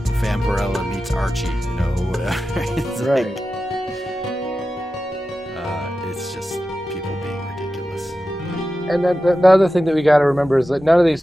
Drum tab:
SH |xx-xxxxxxx-xxxxx|----------------|----------------|----------------|
SD |--r-r-------r---|----------------|----------------|----------------|
BD |o-o---o-o-o-----|----------------|----------------|----------------|